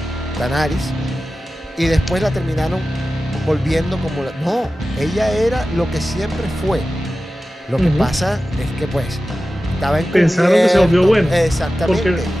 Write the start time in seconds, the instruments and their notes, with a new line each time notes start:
Already playing: picked electric bass D#1, distorted electric guitar D#2 A#2 D#3, woodwind section D#4 A#4 F5
0.35 snare, ride
0.72 picked electric bass C1, distorted electric guitar C2 G2 C3, woodwind section C4 C5 G5, kick, ride
1.08 ride
1.46 ride
1.82 picked electric bass D#1, distorted electric guitar D#2 A#2 D#3, kick, ride
2.21 picked electric bass C1, distorted electric guitar C2 G2, ride
2.57 picked electric bass C1, distorted electric guitar C2 G2 C3, kick, ride
2.95 ride
3.32 picked electric bass C1, distorted electric guitar C2 G2, snare, ride
3.69 picked electric bass F#1, distorted electric guitar F#2 C#3 F#3, kick, ride
4.06 muted distorted electric guitar stroke, muted picked electric bass stroke, ride
4.47 snare
4.64 floor tom
4.80 picked electric bass C1, distorted electric guitar C2 G2 C3, kick, crash
5.20 ride
5.53 picked electric bass D#1, distorted electric guitar D#2 A#2 D#3, woodwind section D#4 A#4 F5, kick, ride
5.93 ride
6.30 snare, ride
6.65 picked electric bass C1, distorted electric guitar C2 G2 C3, woodwind section C4 C5 G5, kick, ride
7.05 ride
7.42 ride
7.77 picked electric bass D#1, distorted electric guitar D#2 A#2 D#3, kick, ride
8.14 picked electric bass C1, distorted electric guitar C2 G2, ride
8.51 picked electric bass C1, distorted electric guitar C2 G2 C3, kick, ride
8.91 ride
9.26 picked electric bass C1, distorted electric guitar C2 G2, ride
9.30 snare
9.63 picked electric bass F#1, distorted electric guitar F#2 C#3 F#3, kick, ride
10.00 muted distorted electric guitar stroke, muted picked electric bass stroke, ride
10.39 ride
10.74 picked electric bass C1, distorted electric guitar C2 G2 C3, kick, ride
11.14 ride
11.50 picked electric bass D#1, distorted electric guitar D#2 A#2 D#3, woodwind section D#4 A#4 F5, kick, ride
11.88 ride
12.24 snare, ride